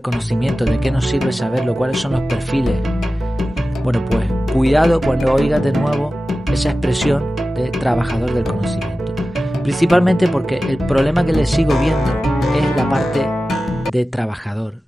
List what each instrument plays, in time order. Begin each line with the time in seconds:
0.12 upright bass A1, high bongo, high conga, high timbale, claves
0.30 upright piano A3 A4 B4, high bongo, high conga
0.49 high bongo, high conga, high timbale
0.66 upright bass B1, upright piano D3 D4 D5, high bongo, high conga, low conga, high timbale, claves
0.85 high bongo, high conga, low conga
1.02 upright piano F#3 F#4 A4, high timbale
1.20 upright bass A1, high bongo, low bongo, high conga, high timbale, low timbale, claves
1.39 upright piano A3 A4 B4, high bongo
1.57 upright piano E3 E4 E5, high bongo, high conga, high timbale
1.75 upright piano A3 A4 B4, high bongo, high conga
1.93 high bongo, high conga, high timbale, claves
2.11 upright bass E1, upright piano E3 E4 E5, high conga
2.30 high bongo, high conga, high timbale, claves
2.48 upright piano A3 A4 B4, high bongo, high conga, high timbale
2.65 upright bass A1, upright piano A3 A4 B4, high bongo, low bongo, high conga
2.84 upright piano E3 E4 E5, high bongo, high conga, high timbale
3.02 high bongo, high timbale, claves
3.20 upright piano A3 A4 B4, high bongo, high conga
3.39 high bongo, high conga, high timbale
3.56 upright bass B1, upright piano D3 D4 D5, high bongo, high conga, low conga, high timbale, claves
3.75 high bongo
3.93 upright piano F#3 F#4 A4, high conga, high timbale
4.11 upright bass A1, high bongo, low bongo, high conga, high timbale, low timbale, claves
4.29 upright piano A3 A4 B4, high bongo, high conga
4.47 upright piano E3 E4 E5, high bongo, high conga, high timbale
4.65 upright piano A3 A4 B4, high bongo, high conga
4.84 high bongo, high conga, high timbale, claves
5.02 upright bass E1, upright piano E3 E4 E5, low bongo, high conga, high timbale
5.20 low bongo, high conga, claves
5.27 high timbale
5.38 upright piano A3 A4 B4, low bongo, high conga, low timbale
5.56 upright bass A1, upright piano A3 A4 B4, low bongo, high conga
5.74 upright piano E3 E4 E5, low bongo, high conga, low timbale
5.87 low timbale
5.93 high bongo, high conga, high timbale, claves
6.11 upright piano A3 A4 B4, high bongo, high conga
6.29 high bongo, high conga, high timbale
6.47 upright bass B1, upright piano D3 D4 D5, high bongo, high conga, low conga, high timbale, claves
6.66 high bongo, high conga
6.83 upright piano F#3 F#4 A4, high conga, high timbale
7.01 upright bass A1, high bongo, low bongo, high conga, high timbale, low timbale, claves
7.20 upright piano A3 A4 B4, high bongo
7.37 upright piano E3 E4 E5, high bongo, high conga, high timbale
7.55 upright piano A3 A4 B4, high bongo, high conga
7.73 high bongo, high conga, high timbale, claves
7.91 upright bass E1, upright piano E3 E4 E5, high conga
8.09 high bongo, high conga, high timbale, claves
8.27 upright piano A3 A4 B4, high bongo, high conga, high timbale
8.45 upright bass A1, upright piano A3 A4 B4, high bongo, low bongo, high conga
8.63 upright piano E3 E4 E5, high bongo, high conga, high timbale
8.81 high bongo, high timbale, claves
8.99 upright piano A3 A4 B4, high bongo, high conga
9.17 high bongo, high conga, high timbale
9.35 upright bass B1, upright piano D3 D4 D5, high bongo, high conga, low conga, high timbale, claves
9.54 high bongo, high conga, low conga
9.71 upright piano F#3 F#4 A4, high conga, high timbale
9.90 upright bass A1, high bongo, low bongo, high conga, high timbale, low timbale, claves
10.07 upright piano A3 A4 B4, high bongo, high conga
10.26 upright piano E3 E4 E5, high bongo, high conga, high timbale
10.43 upright piano A3 A4 B4, high bongo, high conga
10.62 high bongo, high conga, high timbale, claves
10.80 upright bass E1, upright piano E3 E4 E5, high conga
10.98 high bongo, high timbale, claves
11.16 upright piano A3 A4 B4, low conga, high timbale
11.34 upright bass A1, upright piano A3 A4 B4, low bongo, low timbale
11.52 upright piano E3 E4 E5, low bongo, low conga, high timbale
11.70 baritone saxophone B2, trombone section E3 E4, cowbell, high conga, low agogo, claves
11.88 trombone section A2 A3, upright piano A3 A4 B4, high conga, low agogo
12.05 cowbell, high conga, low timbale
12.24 upright bass B1, trombone section C#3 C#4, upright piano D3 D4 D5, high conga, low conga, low agogo, claves
12.41 baritone saxophone B2, trombone section D3 D4, cowbell, high conga, low conga, low agogo
12.60 trombone section D3 D4, upright piano F#3 F#4 A4, low agogo
12.78 upright bass A1, trombone section C#3 C#4, cowbell, high conga, low timbale, low agogo, claves
12.95 trombone section B2 B3, baritone saxophone D3, upright piano E3 E4 E5, high conga
13.14 trombone section A2 A3, upright piano E3 E4 E5, cowbell, high conga, low agogo
13.32 high conga
13.50 baritone saxophone E3, upright piano A3 A4 B4, cowbell, high conga, low timbale, low agogo, claves
13.68 upright bass E1, high conga
13.86 upright piano E3 E4 E5, cowbell, low agogo, claves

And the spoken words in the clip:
conocimiento, de qué nos sirve saberlo, cuáles son los perfiles, bueno, pues cuidado cuando oigas de nuevo esa expresión de trabajador del conocimiento. Principalmente porque el problema que le sigo viendo es la parte de trabajador.